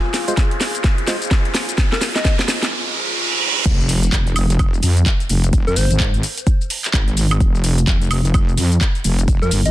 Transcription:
0.00 2.72 F4 medium
0.00 2.72 G#4 medium
0.00 2.72 C5 medium
0.00 2.72 G#5 medium
0.00 riser medium
0.14 snare medium
0.14 open hi-hat loud
0.14 shaker medium
0.28 0.34 G#3 medium
0.28 0.34 F4 medium
0.28 0.34 C5 medium
0.28 closed hi-hat medium
0.28 shaker soft
0.37 kick loud
0.37 snare medium
0.37 closed hi-hat medium
0.37 shaker soft
0.51 closed hi-hat soft
0.61 snare medium
0.61 open hi-hat loud
0.61 shaker medium
0.75 closed hi-hat soft
0.75 shaker soft
0.84 kick loud
0.84 snare medium
0.84 closed hi-hat medium
0.84 shaker soft
0.98 closed hi-hat soft
1.07 1.16 G#3 medium
1.07 1.16 F4 medium
1.07 1.16 C5 medium
1.07 snare medium
1.07 open hi-hat loud
1.07 shaker medium
1.22 closed hi-hat soft
1.22 shaker soft
1.31 kick loud
1.31 snare medium
1.31 closed hi-hat medium
1.31 shaker soft
1.45 closed hi-hat soft
1.55 snare medium
1.55 open hi-hat medium
1.55 shaker medium
1.69 closed hi-hat medium
1.69 shaker soft
1.78 kick loud
1.78 snare medium
1.78 closed hi-hat medium
1.78 shaker soft
1.92 2.00 A#4 medium
1.92 snare medium
2.01 snare medium
2.01 open hi-hat loud
2.01 shaker medium
2.16 2.21 D#5 medium
2.16 snare medium
2.16 closed hi-hat medium
2.16 shaker soft
2.25 2.34 D#5 medium
2.25 kick loud
2.25 snare loud
2.25 closed hi-hat medium
2.25 shaker soft
2.39 snare medium
2.39 closed hi-hat soft
2.48 snare loud
2.48 open hi-hat loud
2.48 shaker medium
2.63 snare medium
2.63 closed hi-hat medium
2.63 shaker soft
2.72 reverse cymbal medium
3.66 4.11 F1 loud
3.66 kick loud
3.66 closed hi-hat medium
3.66 crash loud
3.66 impact medium
3.66 shaker soft
3.80 shaker soft
3.89 open hi-hat loud
3.89 shaker medium
4.03 closed hi-hat medium
4.03 shaker soft
4.12 4.58 F1 loud
4.12 kick loud
4.12 clap loud
4.12 closed hi-hat medium
4.12 shaker soft
4.27 closed hi-hat soft
4.27 shaker soft
4.36 open hi-hat loud
4.36 high woodblock medium
4.36 shaker medium
4.50 closed hi-hat medium
4.50 shaker soft
4.59 4.81 F1 loud
4.59 kick loud
4.59 closed hi-hat medium
4.59 high woodblock medium
4.59 shaker soft
4.74 shaker soft
4.83 5.05 F2 loud
4.83 open hi-hat loud
4.83 shaker medium
4.97 closed hi-hat medium
4.97 shaker soft
5.06 kick loud
5.06 clap loud
5.06 closed hi-hat medium
5.06 shaker soft
5.20 closed hi-hat soft
5.20 shaker soft
5.29 5.65 F1 loud
5.29 open hi-hat medium
5.29 shaker medium
5.44 closed hi-hat medium
5.44 shaker soft
5.53 kick loud
5.53 closed hi-hat medium
5.53 shaker soft
5.67 5.75 F2 medium
5.67 5.75 A#4 medium
5.67 shaker soft
5.76 5.88 G1 loud
5.76 6.23 C5 loud
5.76 open hi-hat loud
5.76 shaker medium
5.91 6.22 G#1 loud
5.91 closed hi-hat medium
5.91 shaker soft
6.00 kick loud
6.00 clap loud
6.00 closed hi-hat medium
6.00 shaker soft
6.14 closed hi-hat soft
6.14 shaker soft
6.23 open hi-hat loud
6.23 shaker medium
6.38 closed hi-hat medium
6.38 shaker soft
6.47 kick loud
6.47 closed hi-hat medium
6.47 shaker soft
6.61 shaker soft
6.70 open hi-hat loud
6.70 shaker medium
6.84 clap soft
6.84 closed hi-hat medium
6.84 shaker soft
6.94 7.39 G#1 loud
6.94 kick loud
6.94 clap loud
6.94 closed hi-hat medium
6.94 shaker soft
7.08 closed hi-hat soft
7.08 shaker soft
7.17 open hi-hat loud
7.17 shaker medium
7.31 closed hi-hat medium
7.31 high woodblock medium
7.31 shaker soft
7.40 7.86 F1 loud
7.40 kick loud
7.40 closed hi-hat medium
7.40 shaker soft
7.55 shaker soft
7.64 open hi-hat loud
7.64 shaker medium
7.78 closed hi-hat medium
7.78 shaker soft
7.87 8.33 F1 loud
7.87 kick loud
7.87 clap loud
7.87 closed hi-hat medium
7.87 shaker soft
8.02 closed hi-hat soft
8.02 shaker soft
8.11 open hi-hat loud
8.11 high woodblock medium
8.11 shaker medium
8.25 closed hi-hat medium
8.25 shaker soft
8.34 8.56 F1 medium
8.34 kick loud
8.34 closed hi-hat medium
8.34 high woodblock medium
8.34 shaker soft
8.49 shaker soft
8.58 8.80 F2 loud
8.58 open hi-hat loud
8.58 shaker medium
8.72 closed hi-hat medium
8.72 shaker soft
8.81 kick loud
8.81 clap loud
8.81 closed hi-hat medium
8.81 shaker soft
8.95 closed hi-hat soft
8.95 shaker soft
9.04 9.40 F1 loud
9.04 open hi-hat loud
9.04 shaker medium
9.19 closed hi-hat medium
9.19 shaker soft
9.28 kick loud
9.28 closed hi-hat medium
9.28 shaker soft
9.42 9.50 F2 medium
9.42 9.50 A#4 medium
9.42 shaker soft
9.51 9.63 G1 loud
9.51 open hi-hat loud
9.51 shaker medium
9.66 9.71 G#1 loud
9.66 9.71 D#5 medium
9.66 closed hi-hat medium
9.66 shaker soft

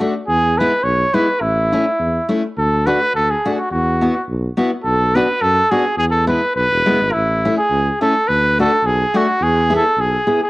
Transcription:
0.00 0.13 A3 medium
0.00 0.13 D4 medium
0.00 0.13 F#4 medium
0.27 0.65 E2 medium
0.27 0.59 G#4 medium
0.58 0.71 G#3 medium
0.58 0.72 B3 medium
0.58 0.72 E4 medium
0.58 0.85 B4 medium
0.83 1.04 B1 medium
0.83 1.15 C#5 medium
1.14 1.26 G#3 soft
1.14 1.27 B3 soft
1.14 1.27 E4 medium
1.14 1.42 B4 medium
1.41 1.78 A1 medium
1.41 2.30 E4 medium
1.72 1.85 A3 medium
1.72 1.85 C#4 soft
1.72 1.84 E4 medium
1.99 2.19 E2 medium
2.29 2.42 A3 medium
2.29 2.41 C#4 medium
2.29 2.42 E4 medium
2.57 2.94 D2 medium
2.57 2.87 A4 medium
2.86 2.99 A3 medium
2.86 3.00 D4 soft
2.86 2.99 F#4 medium
2.86 3.13 B4 medium
3.15 3.35 D2 medium
3.15 3.32 A4 medium
3.30 3.54 G#4 medium
3.45 3.57 A3 medium
3.45 3.58 D4 medium
3.45 3.57 F#4 medium
3.55 3.71 F#4 medium
3.55 3.59 G#4 soft
3.71 4.08 E2 medium
3.71 4.24 F#4 medium
4.01 4.14 B3 medium
4.01 4.14 E4 soft
4.01 4.14 F#4 medium
4.28 4.48 B1 medium
4.57 4.70 B3 medium
4.57 4.70 E4 medium
4.57 4.70 F#4 medium
4.84 5.22 B1 medium
4.84 5.17 A4 medium
5.15 5.27 B3 medium
5.15 5.27 D4 medium
5.15 5.27 F#4 medium
5.15 5.43 B4 loud
5.41 5.62 F#2 medium
5.41 5.72 A4 loud
5.71 5.84 B3 medium
5.71 5.84 D4 medium
5.71 5.84 F#4 medium
5.71 5.98 G#4 medium
5.97 6.35 E2 medium
5.97 6.05 G#4 medium
6.11 6.27 A4 medium
6.27 6.40 G#3 soft
6.27 6.40 B3 medium
6.27 6.40 E4 medium
6.27 6.53 B4 medium
6.56 6.66 B1 medium
6.56 7.14 B4 medium
6.71 6.86 E1 medium
6.86 6.99 F#1 medium
6.86 6.99 G#3 medium
6.86 6.99 B3 medium
6.86 6.99 E4 medium
7.00 7.12 G#1 medium
7.12 7.51 A1 medium
7.12 7.57 E4 medium
7.45 7.57 A3 soft
7.45 7.57 C#4 soft
7.45 7.57 E4 medium
7.58 7.99 G#4 medium
7.70 7.91 C#2 medium
8.01 8.13 A3 medium
8.01 8.13 C#4 soft
8.01 8.13 E4 medium
8.01 8.29 A4 medium
8.28 8.65 D2 medium
8.28 8.59 B4 medium
8.59 8.71 A3 soft
8.59 8.71 D4 soft
8.59 8.71 F#4 medium
8.59 8.88 A4 medium
8.83 9.04 B1 medium
8.83 9.18 G#4 medium
9.14 9.27 A3 medium
9.14 9.27 D4 medium
9.14 9.26 F#4 medium
9.14 9.44 F#4 medium
9.41 9.78 E2 medium
9.41 9.73 G#4 medium
9.70 9.83 B3 medium
9.70 9.83 E4 medium
9.70 9.83 G#4 medium
9.76 10.02 A4 medium
9.97 10.17 B1 medium
9.97 10.43 G#4 medium
10.27 10.39 B3 soft
10.27 10.40 E4 soft
10.27 10.39 G#4 medium
10.43 10.49 G#4 medium

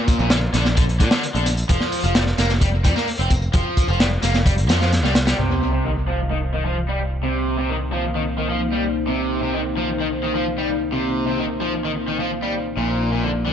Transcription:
0.00 0.18 A#2 medium
0.08 kick medium
0.08 closed hi-hat medium
0.08 tambourine medium
0.19 0.48 A#1 medium
0.19 0.30 A#2 medium
0.19 tambourine soft
0.30 0.37 D3 medium
0.30 snare loud
0.30 closed hi-hat medium
0.30 tambourine soft
0.54 1.02 A#1 loud
0.54 0.65 D3 loud
0.54 snare soft
0.54 closed hi-hat medium
0.54 tambourine medium
0.65 snare soft
0.65 tambourine soft
0.77 0.83 D3 medium
0.77 kick loud
0.77 closed hi-hat medium
0.77 tambourine soft
0.89 closed hi-hat soft
1.00 1.08 A#2 loud
1.00 1.10 D3 medium
1.00 kick medium
1.00 closed hi-hat medium
1.00 tambourine medium
1.11 1.22 D3 loud
1.11 snare loud
1.11 tambourine soft
1.23 closed hi-hat medium
1.23 tambourine soft
1.35 1.63 A#1 medium
1.35 1.45 D3 medium
1.35 closed hi-hat soft
1.46 closed hi-hat medium
1.46 tambourine medium
1.57 closed hi-hat soft
1.57 tambourine soft
1.69 1.77 F1 loud
1.69 2.03 F3 medium
1.69 kick loud
1.69 closed hi-hat medium
1.69 tambourine soft
1.81 snare soft
1.92 open hi-hat medium
1.92 tambourine medium
2.04 2.32 F1 loud
2.04 2.15 F3 medium
2.04 closed hi-hat soft
2.04 tambourine soft
2.15 2.22 G3 medium
2.15 snare loud
2.15 closed hi-hat medium
2.15 tambourine soft
2.26 snare medium
2.38 2.86 F1 loud
2.38 2.50 A#3 loud
2.38 snare medium
2.38 closed hi-hat medium
2.38 tambourine medium
2.49 snare soft
2.49 tambourine soft
2.61 2.68 G3 medium
2.61 kick loud
2.61 closed hi-hat medium
2.61 tambourine soft
2.84 2.93 F2 loud
2.84 2.95 G3 medium
2.84 kick loud
2.84 closed hi-hat medium
2.84 tambourine medium
2.96 3.07 A#3 loud
2.96 snare soft
2.96 tambourine soft
3.07 open hi-hat medium
3.07 tambourine soft
3.19 3.48 F1 medium
3.19 3.30 C4 medium
3.19 closed hi-hat soft
3.30 kick loud
3.30 closed hi-hat medium
3.30 tambourine medium
3.42 tambourine soft
3.53 3.62 F1 medium
3.53 3.87 F3 medium
3.53 kick loud
3.53 closed hi-hat medium
3.53 tambourine soft
3.77 kick medium
3.77 closed hi-hat medium
3.77 tambourine medium
3.88 4.17 F1 loud
3.88 4.00 F3 medium
3.88 tambourine soft
4.00 4.06 G3 medium
4.00 snare loud
4.00 closed hi-hat medium
4.00 tambourine soft
4.22 4.69 F1 loud
4.22 4.34 A#3 loud
4.22 snare soft
4.22 closed hi-hat medium
4.22 tambourine medium
4.34 snare soft
4.34 tambourine soft
4.46 4.52 G3 medium
4.46 kick loud
4.46 closed hi-hat medium
4.46 tambourine soft
4.58 closed hi-hat soft
4.69 5.04 F2 loud
4.69 4.79 F3 medium
4.69 snare medium
4.69 closed hi-hat medium
4.69 tambourine medium
4.81 4.91 F3 medium
4.81 snare medium
4.81 tambourine soft
4.92 snare medium
4.92 closed hi-hat medium
4.92 tambourine soft
5.04 5.32 C2 loud
5.04 5.14 G3 medium
5.04 snare soft
5.15 snare loud
5.15 closed hi-hat medium
5.15 tambourine medium
5.27 5.37 G3 loud
5.27 snare loud
5.27 closed hi-hat medium
5.27 tambourine soft
5.38 12.75 C2 medium
5.38 5.72 C3 medium
5.38 12.73 A#3 medium
5.38 12.73 D#4 medium
5.38 12.73 C5 medium
5.38 sub drop medium
5.73 5.84 C3 medium
5.85 5.91 D#3 medium
6.08 6.19 F3 loud
6.31 6.37 D#3 medium
6.54 6.64 D#3 medium
6.65 6.76 F3 loud
6.88 6.99 G3 medium
7.23 7.57 C3 medium
7.58 7.69 C3 medium
7.70 7.76 D#3 medium
7.92 8.03 F3 medium
8.15 8.22 D#3 medium
8.38 8.49 D#3 medium
8.50 8.60 F3 loud
8.73 8.83 G3 medium
9.08 9.41 C3 medium
9.42 9.53 C3 medium
9.54 9.60 D#3 medium
9.77 9.88 F3 loud
10.00 10.06 D#3 medium
10.23 10.34 D#3 medium
10.35 10.45 F3 loud
10.58 10.68 G3 medium
10.92 11.26 C3 medium
11.27 11.38 C3 medium
11.39 11.45 D#3 medium
11.61 11.72 F3 loud
11.85 11.91 D#3 medium
12.08 12.18 D#3 medium
12.20 12.30 F3 loud
12.42 12.53 G3 medium
12.77 13.52 A#1 medium
12.77 13.11 A#2 medium
12.77 13.52 A#3 medium
12.77 13.52 F4 medium
12.77 13.52 D5 medium
13.12 13.22 A#2 medium
13.23 13.29 D3 medium
13.46 13.52 D3 loud

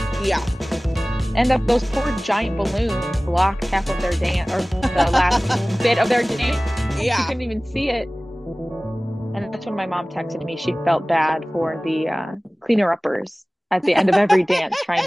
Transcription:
0.00 0.18 F#1 medium
0.00 0.20 B3 medium
0.00 0.20 D4 medium
0.00 0.20 A4 medium
0.00 0.20 C#5 loud
0.12 snare soft
0.24 0.54 B1 loud
0.24 closed hi-hat medium
0.36 snare soft
0.47 kick medium
0.47 closed hi-hat medium
0.60 0.77 D2 medium
0.60 snare medium
0.71 0.78 E3 medium
0.71 snare loud
0.71 closed hi-hat medium
0.84 0.93 B1 loud
0.84 0.94 E3 medium
0.84 kick medium
0.95 1.51 F#1 medium
0.95 1.06 E3 medium
0.95 1.17 B3 loud
0.95 1.17 D4 medium
0.95 1.17 A4 medium
0.95 1.17 C#5 loud
0.95 kick medium
0.95 closed hi-hat medium
1.08 1.43 A2 medium
1.20 kick loud
1.20 closed hi-hat medium
1.44 1.67 A2 medium
1.44 closed hi-hat medium
1.57 2.12 F#1 medium
1.68 1.79 A3 medium
1.68 snare loud
1.68 closed hi-hat medium
1.82 snare medium
1.93 2.14 B3 loud
1.93 2.14 D4 medium
1.93 2.14 A4 medium
1.93 2.14 C#5 loud
1.93 snare medium
1.93 closed hi-hat medium
2.04 snare soft
2.17 snare soft
2.17 closed hi-hat medium
2.30 snare soft
2.41 2.72 B1 medium
2.41 2.64 E3 medium
2.65 2.72 D3 medium
2.65 snare loud
2.65 closed hi-hat medium
2.78 2.91 D2 medium
2.78 kick medium
2.89 2.99 F#1 medium
2.89 3.01 B2 medium
2.89 3.11 B3 loud
2.89 3.11 D4 medium
2.89 3.11 A4 medium
2.89 3.11 C#5 loud
2.89 closed hi-hat medium
3.02 3.12 D3 medium
3.02 closed hi-hat soft
3.14 3.45 D2 loud
3.14 3.20 D3 medium
3.14 kick loud
3.14 closed hi-hat medium
3.37 closed hi-hat medium
3.51 4.05 D1 medium
3.62 snare loud
3.62 closed hi-hat medium
3.75 snare soft
3.86 3.93 C#3 medium
3.86 4.07 A3 medium
3.86 4.07 D4 medium
3.86 4.07 F#4 medium
3.86 4.07 C#5 loud
3.86 closed hi-hat medium
3.99 snare soft
4.10 4.41 D2 loud
4.10 closed hi-hat medium
4.23 snare soft
4.34 kick medium
4.34 closed hi-hat medium
4.47 4.64 F#2 medium
4.47 snare medium
4.59 4.65 F#3 medium
4.59 snare loud
4.59 closed hi-hat medium
4.72 4.80 D2 loud
4.72 4.81 F#3 loud
4.72 kick medium
4.83 5.39 A1 loud
4.83 4.94 F#3 medium
4.83 5.04 A3 loud
4.83 5.04 D4 medium
4.83 5.04 F#4 medium
4.83 5.04 C#5 loud
4.83 kick medium
4.83 closed hi-hat medium
4.96 5.07 C#3 medium
5.07 kick loud
5.07 closed hi-hat medium
5.31 5.55 G2 medium
5.31 snare medium
5.31 closed hi-hat medium
5.38 snare medium
5.38 closed hi-hat medium
5.44 5.99 A2 medium
5.44 snare medium
5.44 closed hi-hat medium
5.49 snare medium
5.49 closed hi-hat medium
5.55 5.66 G3 medium
5.55 snare loud
5.55 closed hi-hat medium
5.68 snare medium
5.80 6.01 A3 medium
5.80 6.01 E4 medium
5.80 6.01 G4 medium
5.80 6.01 C#5 loud
5.80 snare loud
5.80 closed hi-hat medium
5.92 snare soft
6.04 snare medium
6.04 closed hi-hat medium
6.10 snare medium
6.10 closed hi-hat medium
6.16 snare medium
6.16 closed hi-hat medium
6.23 snare medium
6.23 closed hi-hat medium
6.29 6.51 C#3 medium
6.29 snare loud
6.29 closed hi-hat medium
6.41 6.71 C#2 medium
6.41 6.99 A3 medium
6.41 6.99 E4 medium
6.41 6.99 G4 medium
6.41 6.99 E5 loud
6.41 snare soft
6.52 6.59 C#3 medium
6.52 snare soft
6.52 closed hi-hat medium
6.66 snare soft
6.77 6.86 C#2 medium
6.77 6.88 A2 medium
6.77 closed hi-hat medium
6.89 6.98 C#2 medium
6.89 6.99 C#3 medium
6.89 snare soft
7.01 7.07 B2 medium
7.01 12.35 D3 medium
7.01 10.84 B3 medium
7.01 12.35 C#4 medium
7.01 8.93 F#4 medium
7.01 12.35 A4 medium
7.01 sub drop medium
7.73 7.80 A2 medium
7.73 7.94 B3 medium
7.73 7.95 D4 medium
7.73 7.94 A4 medium
7.73 7.94 C#5 medium
8.46 8.52 E3 medium
8.59 8.68 E3 medium
8.70 8.81 E3 medium
8.70 8.91 B3 medium
8.70 8.91 D4 medium
8.70 8.91 A4 medium
8.70 8.91 C#5 loud
8.83 9.18 A2 medium
8.95 10.86 E4 medium
9.19 9.42 A2 medium
9.43 9.53 A3 medium
9.67 9.88 B3 medium
9.67 9.88 D4 medium
9.67 9.88 A4 medium
9.67 9.88 C#5 medium
10.16 10.39 E3 medium
10.40 10.46 D3 medium
10.64 10.75 B2 medium
10.64 10.85 B3 medium
10.64 10.85 D4 medium
10.64 10.85 A4 medium
10.64 10.85 C#5 loud
10.76 10.86 D3 medium
10.88 10.94 D3 medium
10.88 12.35 A3 medium
10.88 12.35 F#4 medium
11.61 11.67 C#3 medium
11.61 11.82 A3 medium
11.61 11.82 D4 medium
11.61 11.82 F#4 medium
11.61 11.82 C#5 medium

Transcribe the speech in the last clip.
Yeah. And the, those poor giant balloons blocked half of their dance or the last bit of their dance. Yeah. You couldn't even see it. And that's when my mom texted me. She felt bad for the uh, cleaner uppers at the end of every dance trying